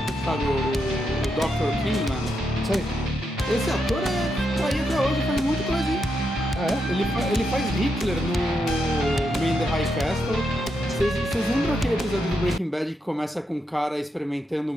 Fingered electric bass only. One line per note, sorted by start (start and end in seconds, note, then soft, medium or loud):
0.08 0.30 C2 medium
0.42 0.64 D1 medium
0.75 0.97 D1 loud
1.08 1.30 D1 medium
1.41 1.63 D1 loud
1.73 1.95 C2 medium
2.08 2.29 D1 loud
2.40 2.62 D1 medium
2.73 3.17 D1 medium
3.40 3.84 C2 medium
4.05 4.27 A#1 medium
4.38 4.60 C2 loud
4.72 4.94 C2 loud
5.04 5.26 C2 medium
5.36 5.59 A#1 medium
5.70 5.92 C2 medium
6.04 6.26 C2 loud
6.37 6.59 C2 medium
6.70 6.92 C2 medium
7.04 7.25 A#1 medium
7.36 7.58 C2 loud
7.70 7.92 C2 medium
8.02 8.24 F1 medium
8.35 8.57 D#1 medium
8.69 9.13 D#1 medium
9.35 9.57 C2 medium
9.67 9.89 D#1 loud
10.01 10.23 D#1 loud
10.33 10.55 D#1 medium
10.67 10.89 C2 medium
10.99 11.22 D#1 medium
11.33 11.55 A1 loud
11.65 11.87 A1 medium
11.98 12.20 A1 loud
12.31 12.54 G1 loud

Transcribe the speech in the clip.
sabe, o, o Dr. Kingman, sei. Uhum. esse ator é, tá aí até hoje, faz um monte de coisa, hein? Ah, é? Ele, fa- ele faz Hitler no Man in the High Castle. Vocês vocês lembram aquele episódio do Breaking Bad que começa com um cara experimentando um